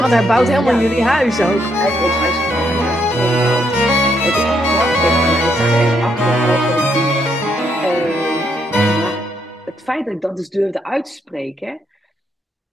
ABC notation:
X:1
M:2/4
L:1/16
Q:1/4=98
K:G#m
V:1 name="Violin"
a2 f2 e4 | =d2 ^e g c'4 | b2 g2 b4 | a c'2 e' d'2 c' b |
c'3 b a2 z2 | d4 d' c'2 a | g e2 f =g4 | b2 z6 |]
V:2 name="Viola"
A2 F2 E4 | =D2 ^E G c4 | B2 G2 B4 | A c2 e d2 c B |
c3 B A2 z2 | D4 d c2 A | G E2 F =G4 | B2 z6 |]
V:3 name="Violin"
A2 F2 E4 | G, A, G, A, =G, A, D =G | G, B, E G E B, G, B, | A, C E A A, C D =G |
G, B, E G A, C E G | G, B, D G G, C E C | G, B, G, B, =G, A, C A, | D2 z6 |]
V:4 name="Cello" clef=bass
A,,2 F,,2 E,,4 | =D,,4 ^D,,4 | E,,4 B,,4 | C,,4 D,,4 |
E,,4 A,,4 | B,,4 C,4 | D,4 D,4 | G,,2 z6 |]